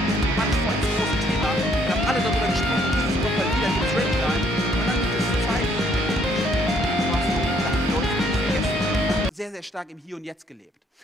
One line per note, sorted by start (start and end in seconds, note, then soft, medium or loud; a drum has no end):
0.00 0.21 G#1 loud
0.00 0.23 G#2 loud
0.00 0.22 D#3 loud
0.00 0.22 G#3 loud
0.08 snare loud
0.22 0.51 C#2 loud
0.22 0.52 C#3 medium
0.22 0.53 G#3 loud
0.22 0.53 C#4 loud
0.22 kick loud
0.22 ride medium
0.38 snare loud
0.52 0.67 D#2 loud
0.52 0.67 D#3 medium
0.52 0.68 A#3 loud
0.52 0.68 D#4 medium
0.52 kick loud
0.52 ride medium
0.67 0.82 G#1 medium
0.67 0.83 G#2 medium
0.67 0.83 D#3 loud
0.67 0.83 G#3 medium
0.67 snare medium
0.83 0.97 G#1 medium
0.83 1.14 G#2 loud
0.83 1.13 D#3 loud
0.83 1.13 G#3 loud
0.83 0.98 G#4 loud
0.83 kick loud
0.83 crash loud
0.97 1.12 G#1 medium
0.97 1.43 A#4 loud
0.97 snare loud
1.13 1.26 G#1 medium
1.13 1.43 G#2 medium
1.13 1.43 D#3 medium
1.13 1.44 G#3 loud
1.13 kick loud
1.13 open hi-hat medium
1.27 1.42 G#1 medium
1.27 snare loud
1.36 kick medium
1.43 1.57 G#1 medium
1.43 1.74 G#2 medium
1.43 1.74 D#3 medium
1.43 1.74 G#3 medium
1.43 1.64 C5 loud
1.43 kick loud
1.43 open hi-hat medium
1.57 1.72 G#1 medium
1.57 snare loud
1.63 1.85 D#5 loud
1.73 1.87 G#1 medium
1.73 2.03 G#2 medium
1.73 2.03 D#3 medium
1.73 2.04 G#3 medium
1.73 kick loud
1.73 open hi-hat medium
1.88 2.03 G#1 loud
1.88 3.04 F5 loud
1.88 snare loud
1.96 kick medium
2.03 2.17 F1 medium
2.03 2.33 F2 medium
2.03 2.33 C3 loud
2.03 2.33 F3 loud
2.03 kick medium
2.03 open hi-hat medium
2.18 2.33 F1 medium
2.18 snare loud
2.33 2.47 F1 medium
2.33 2.63 F2 medium
2.33 2.63 C3 medium
2.33 2.64 F3 medium
2.33 kick loud
2.33 open hi-hat medium
2.47 2.62 F1 medium
2.47 snare loud
2.56 kick medium
2.63 2.77 F1 medium
2.63 2.93 F2 medium
2.63 2.93 C3 medium
2.63 2.92 F3 medium
2.63 kick loud
2.63 open hi-hat medium
2.77 2.92 F1 medium
2.77 snare loud
2.93 3.08 F1 loud
2.93 3.23 F2 medium
2.93 3.23 C3 medium
2.93 3.23 F3 medium
2.93 kick loud
2.93 open hi-hat medium
3.08 3.22 F1 medium
3.08 snare loud
3.15 kick medium
3.23 3.37 G#1 medium
3.23 3.53 G#2 medium
3.23 3.53 D#3 loud
3.23 3.52 G#3 loud
3.23 3.37 G#4 loud
3.23 kick loud
3.23 open hi-hat medium
3.37 3.52 G#1 medium
3.37 3.81 A#4 loud
3.37 snare loud
3.52 3.67 G#1 loud
3.52 3.83 G#2 medium
3.52 3.84 D#3 medium
3.52 3.84 G#3 loud
3.52 kick loud
3.52 open hi-hat medium
3.68 3.82 G#1 medium
3.68 snare loud
3.75 kick medium
3.82 3.97 G#1 medium
3.82 4.15 G#2 medium
3.82 4.15 D#3 medium
3.82 4.15 G#3 medium
3.82 4.04 C5 loud
3.82 kick medium
3.82 open hi-hat medium
3.98 4.13 G#1 medium
3.98 snare loud
4.05 4.27 C5 medium
4.13 4.27 G#1 loud
4.13 4.43 D#3 medium
4.13 4.44 G#3 medium
4.13 kick loud
4.13 open hi-hat medium
4.17 4.44 G#2 medium
4.27 4.42 G#1 loud
4.27 5.44 A#4 medium
4.27 snare loud
4.36 kick medium
4.43 4.58 A#1 medium
4.43 4.74 A#2 loud
4.43 4.74 F3 loud
4.43 4.73 A#3 loud
4.43 kick loud
4.43 open hi-hat medium
4.58 4.73 A#1 medium
4.58 snare loud
4.73 4.88 A#1 medium
4.73 5.04 A#2 medium
4.73 5.05 F3 medium
4.73 5.05 A#3 medium
4.73 kick loud
4.73 open hi-hat medium
4.88 5.03 A#1 medium
4.88 snare loud
4.96 kick medium
5.03 5.18 A#1 medium
5.03 5.35 A#2 medium
5.03 5.34 F3 medium
5.03 5.33 A#3 medium
5.03 kick medium
5.03 open hi-hat medium
5.19 5.33 A#1 medium
5.19 snare loud
5.34 5.48 A#1 medium
5.34 5.64 A#2 medium
5.34 5.64 F3 medium
5.34 5.63 A#3 medium
5.34 kick loud
5.34 open hi-hat medium
5.48 5.63 A#1 medium
5.48 snare loud
5.57 kick medium
5.63 5.78 G#1 medium
5.63 5.95 G#2 medium
5.63 5.95 D#3 loud
5.63 5.95 G#3 loud
5.63 5.79 G#4 medium
5.63 kick medium
5.63 crash medium
5.79 5.93 G#1 medium
5.79 6.08 A#4 loud
5.79 snare loud
5.93 6.08 G#1 medium
5.93 6.23 G#2 medium
5.93 6.23 D#3 medium
5.93 6.25 G#3 medium
5.93 kick loud
5.93 open hi-hat medium
6.08 6.23 G#1 medium
6.08 6.24 A#4 medium
6.08 snare loud
6.16 kick medium
6.23 6.38 G#1 medium
6.23 6.54 G#2 medium
6.23 6.54 D#3 medium
6.23 6.54 G#3 medium
6.23 6.47 C5 medium
6.23 kick loud
6.23 open hi-hat medium
6.39 6.53 G#1 medium
6.39 snare loud
6.45 6.67 D#5 loud
6.53 6.68 G#1 medium
6.53 6.84 G#2 medium
6.53 6.84 D#3 medium
6.53 6.86 G#3 loud
6.53 kick loud
6.53 open hi-hat medium
6.68 6.84 E1 medium
6.68 7.85 F5 loud
6.68 snare loud
6.76 kick medium
6.84 6.98 F1 medium
6.84 7.15 F2 loud
6.84 7.15 C3 loud
6.84 7.14 F3 loud
6.84 kick medium
6.84 open hi-hat medium
6.99 7.13 F1 medium
6.99 snare loud
7.13 7.28 F1 medium
7.13 7.43 F2 medium
7.13 7.44 C3 medium
7.13 7.45 F3 loud
7.13 kick loud
7.13 open hi-hat medium
7.29 7.43 F1 medium
7.29 snare loud
7.36 kick medium
7.43 7.58 F1 medium
7.43 7.75 F2 medium
7.43 7.74 C3 medium
7.43 7.74 F3 medium
7.43 kick loud
7.43 open hi-hat medium
7.58 7.73 F1 medium
7.58 snare loud
7.73 7.88 F1 loud
7.73 8.04 F2 medium
7.73 8.04 C3 medium
7.73 8.04 F3 medium
7.73 kick loud
7.73 open hi-hat medium
7.88 8.03 F1 medium
7.88 snare loud
7.97 kick medium
8.03 8.18 G#1 medium
8.03 8.34 G#2 loud
8.03 8.34 D#3 loud
8.03 8.34 G#3 loud
8.03 8.19 G#4 medium
8.03 kick loud
8.03 open hi-hat medium
8.19 8.33 G#1 medium
8.19 8.51 A#4 loud
8.19 snare loud
8.34 8.47 G#1 medium
8.34 8.65 G#2 medium
8.34 8.65 D#3 loud
8.34 8.66 G#3 loud
8.34 kick loud
8.34 open hi-hat medium
8.48 8.63 G#1 medium
8.48 8.54 C5 medium
8.48 snare loud
8.57 kick medium
8.63 8.78 G#1 medium
8.63 8.95 G#2 medium
8.63 8.95 D#3 medium
8.63 8.94 G#3 medium
8.63 8.93 D#5 medium
8.63 kick loud
8.63 open hi-hat medium
8.79 8.94 G#1 medium
8.79 snare loud
8.94 9.08 G#1 loud
8.94 9.25 G#2 medium
8.94 9.24 D#3 medium
8.94 9.24 G#3 medium
8.94 9.25 D#5 loud
8.94 kick loud
8.94 open hi-hat medium
9.09 9.24 A1 medium
9.09 snare loud
9.17 kick medium
9.24 9.29 A#1 medium
9.24 9.29 A#2 medium
9.24 9.29 F3 loud
9.24 9.29 A#3 loud
9.24 9.29 C#5 medium
9.24 kick medium
9.24 open hi-hat medium